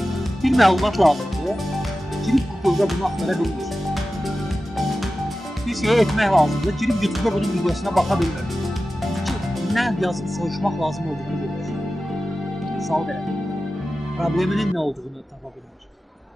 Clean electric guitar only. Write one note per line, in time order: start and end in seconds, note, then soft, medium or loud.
0.14 0.20 F4 medium
0.52 0.60 F4 medium
0.67 0.73 F4 medium
0.79 0.86 C4 medium
0.93 0.99 F4 medium
1.20 1.26 C5 medium
1.32 1.39 G4 medium
1.46 1.50 G4 medium
1.58 1.66 D5 medium
1.73 1.79 G5 medium
1.85 1.96 D5 medium
2.11 2.16 G4 medium
2.26 2.32 G4 medium
2.65 2.69 G5 medium
2.91 2.96 G4 medium
3.06 3.15 G5 medium
3.32 3.38 G4 medium
3.44 3.52 G4 medium
3.59 3.63 G4 medium
3.71 3.78 D5 medium
3.85 3.92 G5 medium
3.97 4.08 D5 medium
4.24 4.29 G4 medium
4.38 4.45 G4 medium
4.77 4.82 G5 loud
5.04 5.08 G4 medium
5.18 5.27 G5 medium
5.45 5.51 D4 medium
5.57 5.64 D4 medium
5.72 5.75 D4 medium
5.84 5.91 A4 medium
5.98 6.04 D5 medium
6.10 6.21 A4 medium
6.37 6.41 D4 medium
6.51 6.57 D4 medium
6.90 6.94 D5 loud
7.17 7.21 D4 medium
7.31 7.40 D5 medium
7.57 7.64 F4 medium
7.70 7.77 F4 medium
7.84 7.88 F4 medium
7.96 8.03 C5 medium
8.11 8.17 F5 medium
8.23 8.33 C5 medium
8.49 8.53 F4 medium
8.63 8.70 F4 medium
9.02 9.07 F5 loud
9.29 9.33 F4 medium
9.43 9.52 F5 medium
9.70 9.76 F4 medium